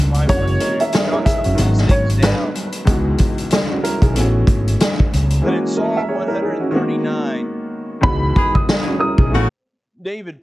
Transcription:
Already playing: fretless electric bass C#2, grand piano E3 A3 B3 C#4 F#4
0.14 closed hi-hat
0.26 grand piano E3 G#3 A#3, upright piano C#5, kick, closed hi-hat
0.30 grand piano C#4 F#4
0.47 closed hi-hat
0.60 grand piano A#4 D#5, closed hi-hat
0.80 grand piano A#4 E5, upright piano E5, closed hi-hat
0.92 grand piano G#4 C#5, snare, closed hi-hat
1.12 grand piano E4 A#4
1.25 grand piano D#4 G#4, upright piano E5, kick, closed hi-hat
1.44 fretless electric bass F#1, grand piano C#4 F#4, closed hi-hat
1.55 fretless electric bass G#1, grand piano D#3 F#3 G#3, closed hi-hat
1.60 grand piano B3 F#4
1.78 snare
1.89 fretless electric bass G#1, upright piano C#5, kick, closed hi-hat
2.10 closed hi-hat
2.22 upright piano B4, snare, closed hi-hat
2.55 closed hi-hat
2.72 closed hi-hat
2.85 grand piano C#2 E3 G#3 B3, fretless electric bass C#2, kick, closed hi-hat
2.90 grand piano D#4 F#4
3.18 kick, closed hi-hat
3.38 closed hi-hat
3.50 snare, closed hi-hat
3.71 grand piano C#4 F#4
3.84 grand piano E4 A#4, closed hi-hat
4.02 fretless electric bass B1, grand piano D#4 G#4, kick, closed hi-hat
4.14 fretless electric bass A1, grand piano E3 A3 B3, closed hi-hat
4.18 grand piano C#4 F#4
4.47 kick, closed hi-hat
4.68 closed hi-hat
4.80 snare, closed hi-hat
5.00 kick
5.13 fretless electric bass C#2, closed hi-hat
5.30 closed hi-hat
5.42 grand piano E3 G#3 A#3
5.46 grand piano C#4 F#4
5.76 grand piano A#4 D#5
5.97 grand piano A#4 E5
6.08 grand piano G#4 C#5
6.28 grand piano E4 A#4
6.42 grand piano D#4 G#4
6.61 grand piano C#4 F#4
6.71 grand piano D#3 G#3 A#3
6.76 grand piano B3 F#4
8.01 grand piano C#2 E3 G#3 B3, fretless electric bass C#2, upright piano B5, kick
8.06 grand piano D#4 F#4
8.36 horn section E3 D#4 G#4, kick
8.55 upright piano D#6, kick
8.69 snare
8.87 grand piano C#4 F#4
8.99 grand piano E4 A#4, upright piano D#6
9.18 fretless electric bass B1, grand piano D#4 G#4, kick
9.30 fretless electric bass A1, horn section C#3 A3 F#4, grand piano E3 A3 B3
9.35 grand piano C#4 F#4

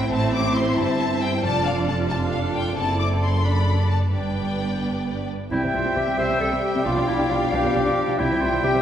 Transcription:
Already playing: double bass section A1, cello section A2, viola section C4 E4, violin section C5 E5 G5
0.11 double bass section A1, cello section A2, viola section E4, violin section C5 E5 A5
0.35 violin section D6
0.56 violin section C6
0.78 double bass section G1, cello section G2, violin section A5
1.22 violin section G5
1.43 double bass section F1, cello section F2, viola section D4 F4, violin section A4 D5 A5
1.66 violin section F5
1.88 violin section A5
2.09 viola section D4, violin section A4 F5 A5
2.32 violin section F5
2.55 violin section G5
2.76 double bass section F#1, cello section F#2, viola section C4 E4, violin section A4 D5 A5
2.99 violin section D6
3.22 violin section C6
3.44 viola section D4, violin section D5 B5
3.90 violin section A5
4.13 double bass section G1, cello section G2, viola section B3 D4, violin section B4 D5 G5
5.51 double bass section C2, cello section C3, bassoon G3, french horn section G3 C4, viola section C4, clarinet E4, flute E5, violin section E5 G5, oboe G5
5.63 cello section C3, viola section C4
5.73 double bass section C2, cello section C3, viola section C4, clarinet F4
5.84 cello section C3, viola section C4
5.95 double bass section C2, cello section C3, viola section C4, clarinet G4
6.06 cello section C3, viola section C4
6.17 double bass section C2, cello section C3, viola section C4, clarinet C5, oboe E5
6.29 cello section C3, viola section C4
6.40 double bass section C2, cello section C3, viola section C4, clarinet A4
6.51 cello section C3, viola section C4
6.63 clarinet G4
6.74 cello section C3, viola section C4
6.84 double bass section B1, cello section B2, french horn section F3 D4, viola section D4, clarinet F4, oboe D5, violin section F5, flute F5
6.95 cello section B2, viola section D4
7.08 double bass section B1, cello section B2, viola section D4, clarinet E4
7.18 cello section B2, viola section D4
7.30 double bass section B1, cello section B2, viola section D4, clarinet F4
7.41 cello section B2, viola section D4
7.51 double bass section B1, cello section B2, viola section D4, clarinet G4, oboe D5
7.63 cello section B2, viola section D4
7.75 double bass section B1, cello section B2, viola section D4
7.86 cello section B2, viola section D4
8.07 cello section B2, viola section D4
8.19 double bass section C2, cello section C3, french horn section G3 C4, bassoon G3, viola section C4, clarinet E4, flute E5, violin section E5 G5, oboe G5
8.30 cello section C3, viola section C4
8.41 double bass section C2, cello section C3, viola section C4, clarinet F4
8.52 cello section C3, viola section C4
8.63 double bass section C2, cello section C3, viola section C4, clarinet G4
8.74 cello section C3, viola section C4

